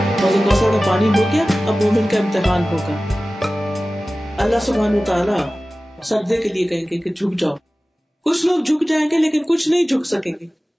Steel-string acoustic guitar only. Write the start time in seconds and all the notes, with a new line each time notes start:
Already playing: G3 A#3 D4 G4
0.18 G3 A#3 D4 G4
0.51 G2 D3 G3 D4 G4 A4
1.15 G3 D4 G4 A4
1.48 G2 D3 G3 D4 G4 A4
2.11 G3 D4 G4 A4
2.44 G2 D3 G3 D4 G4 A4
3.08 G3 D4 G4 A4
3.41 G2 D3 G3 D4 G4 A4
4.06 G3 D4 G4 A4
4.39 C3 G3 C4 E4 G4
5.03 G3 C4 E4 G4
5.36 C3 G3 C4 E4 G4
6.01 C4 E4 G4
6.34 C3 G3 C4 E4 G4
6.99 G3 C4 E4 G4
7.32 C3 G3 C4 E4 G4
7.97 C4 E4 G4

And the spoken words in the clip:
حوض کوثر کا پانی ہو گیا، اب مومن کا امتحان ہوگا۔ اللہ سبحان تعالیٰ سردے کے لیے کہیں گے کہ جھک جاؤ۔ کچھ لوگ جھک جائیں گے لیکن کچھ نہیں جھک سکیں گے۔